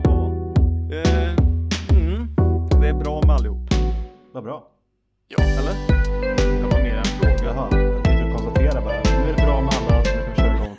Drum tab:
CC |----------------|----------------|x---------------|----------------|
HH |----------------|x-x-x-x---------|x-x-x-x-x-x-x-x-|x-x-x-x-x-x-x-x-|
CP |------x---x-----|------x---------|------x---x-----|------x---x-----|
SD |------o---o-----|------o---------|------o---o-----|------o---o-o---|
BD |o--o----o--o----|o--o------------|o--o----o--o----|o--o-------o----|